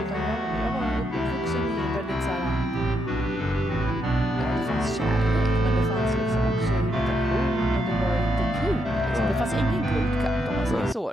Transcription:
0.13 D2 D3 A3 F#4 F#5
0.47 A1 A2
0.78 B1 B2 D4
1.11 C2 C3 E4 G4 E5
1.43 E2 E3
1.76 D2 D3 F#4
2.08 C2 C3 C4 E4 G5
2.41 B1 B2
2.74 A1 A2 G4
3.06 B1 B2 D4 F#4 B4
3.22 G4
3.38 F#1 F#2 A4
3.54 G4
3.69 A1 A2 C4 F#4
3.86 E4
4.02 B1 B2 B3 D4 D5
4.35 C2 C3
4.50 E4
4.66 D2 D3 A3 F#4
4.83 G4
4.99 A1 A2 C4 A4 C5
5.63 B3
5.95 C2 C3 A3 E5
6.28 B1 B2
6.59 A1 A2 C4
6.91 C2 C3 A3 F4 F5
7.24 A5
7.56 B1 B2 F5
7.88 A1 A2 B3 D5
8.04 C4
8.20 B3
8.36 A3
8.52 G1 G2 C4
8.68 B3
8.84 C2 C3 A3 C5 E5
9.00 G3
9.16 A3 E5
9.33 B3
9.49 A1 A2 C4 F5
9.65 A3
9.82 G1 G2 B3 B4 G5
10.15 E5
10.31 C4
10.49 B1 B2 D4 D5
10.65 E4
10.81 C2 C3 G4 E5

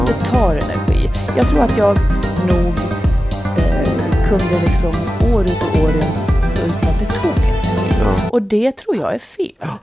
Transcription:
Already playing: G3 D#4 F4 C5
0.07 G2 A#4, open hi-hat, tambourine
0.20 G2 A#3, closed hi-hat, tambourine, low conga
0.34 G1 D#5, kick, snare, closed hi-hat, tambourine
0.47 closed hi-hat, high conga
0.61 G2 D#4, open hi-hat, tambourine, high conga
0.75 G2 D#4, closed hi-hat, tambourine
0.88 G1, kick, closed hi-hat, tambourine
1.01 closed hi-hat
1.15 G2, open hi-hat, tambourine
1.28 G2 D4, cross-stick, closed hi-hat, tambourine
1.42 G1 G3 C4 D#4 C5 D#5, kick, snare, closed hi-hat, tambourine
1.56 G4, closed hi-hat
1.68 G2 G3 C4 D#4 A#4 D#5, cross-stick, open hi-hat, tambourine, low conga
1.82 G2, closed hi-hat, tambourine
1.96 G1 D#4 G4, kick, closed hi-hat, tambourine
2.09 G3 C4 D#4 C5, closed hi-hat, low conga
2.23 G2 A#4, open hi-hat, tambourine
2.36 G2 A#3, closed hi-hat, tambourine, low conga
2.50 G1 D#5, kick, snare, closed hi-hat, tambourine
2.64 closed hi-hat, high conga
2.77 G2 D#4, open hi-hat, tambourine, high conga
2.91 G2 D#4, closed hi-hat, tambourine
3.04 G1, kick, closed hi-hat, tambourine
3.18 closed hi-hat
3.31 G2, open hi-hat, tambourine
3.45 G2 D4, closed hi-hat, tambourine
3.58 G1 D#5, kick, snare, closed hi-hat, tambourine
3.72 G3 C4 D#4 G4, closed hi-hat
3.85 G2 F3 B3 E4 A4 D#5, open hi-hat, tambourine, low conga
3.99 G2, cross-stick, closed hi-hat, tambourine
4.12 G1 F4 G4 A4 B4 E5, kick, closed hi-hat, tambourine
4.26 F3 B3 E4 G4 A4, closed hi-hat, low conga
4.39 G2 F4 D5, open hi-hat, tambourine
4.53 G2 D4, closed hi-hat, tambourine, low conga
4.66 G1 G5, kick, snare, closed hi-hat, tambourine
4.79 closed hi-hat, high conga
4.93 G2 G4, open hi-hat, tambourine, high conga
5.07 G2 G4, closed hi-hat, tambourine
5.20 G1, kick, closed hi-hat, tambourine
5.34 closed hi-hat
5.47 G2 A4, open hi-hat, tambourine
5.61 G2 F4, cross-stick, closed hi-hat, tambourine
5.74 G1 F3 B3 E4 B4 G5, kick, snare, closed hi-hat, tambourine
5.88 B4, closed hi-hat
6.01 G2 F3 B3 E4 A4 G5, cross-stick, open hi-hat, tambourine, low conga
6.15 G2, closed hi-hat, tambourine
6.28 G1 G4, kick, closed hi-hat, tambourine
6.42 F3 B3 E4 G4 B4, closed hi-hat, low conga
6.56 G2 D5, open hi-hat, tambourine
6.69 G2 D4, closed hi-hat, tambourine, low conga
6.83 G1 G5, kick, snare, closed hi-hat, tambourine
6.96 closed hi-hat, high conga
7.09 G2 G4 B4, open hi-hat, tambourine, high conga
7.23 G2 G4, closed hi-hat, tambourine
7.37 G1 A4, kick, closed hi-hat, tambourine
7.51 closed hi-hat
7.63 G2 F3 B3 A4 E5, open hi-hat, tambourine
7.77 G2 F4, closed hi-hat, tambourine
7.91 G1 G5, kick, snare, closed hi-hat, tambourine
8.04 B4, closed hi-hat
8.18 G2 G5, open hi-hat, tambourine, low conga

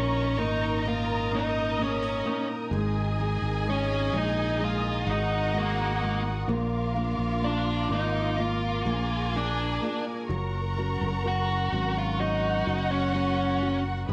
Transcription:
Already playing: A#1 A#2 A#3 C#4 D#4 A#4 C#5 D#5 A#5 C#6
0.37 G#1 A#3 C#4 D#4 D#5
0.85 A#3 D#4 F4 F5 D#6
1.32 A#3 C#4 D#4
1.36 D#5
1.79 A#3 C#4 G#4
1.84 C#5
2.03 A#4
2.25 A#3 D#4
2.71 G#1 G#2 G#3 G#4 A#4 D#5 G#5 D#6
3.17 G#3 D#4
3.42 G#1
3.65 G#3 G#4
3.70 C#4 C#5
4.13 A#1 G#3 D#4
4.17 D#4 D#5
4.59 G#3 G#4 A#5
4.64 F4 F5
5.07 G#1 G#3 D#4 F#4 D#5 F#5
5.53 G#3 A#4
5.58 A#3 A#4
6.01 G#3
6.48 A#1 A#2 A#3 F4 F5 D6
6.95 A#3 D4
7.19 A#1
7.42 A#3 F4 D5
7.46 D4
7.89 G#1 A#3 D#4 D#5
8.38 A#3 F4 F5
8.85 A#1 A#3 D4 G#4 G#5
9.33 A#3 D4 A#4
9.38 D5
9.82 A#3 F4
10.29 F#1 F#3 A#4 F#5 A#5 C#6
10.78 F#3 C#4
11.01 F#1
11.25 F#3 F#4 F#5
11.72 G#1 F#3 C#4
11.98 F4 F5
12.19 F#3 D#4 F#4 D#5 F#5
12.66 F#1 F#3 C#4
12.91 C#4 C#5
13.14 F#3 C#4 A#4 C#5
13.62 F#3
14.08 G#1 G#2 G#3 B4 D#5 G#5 B5 D#6

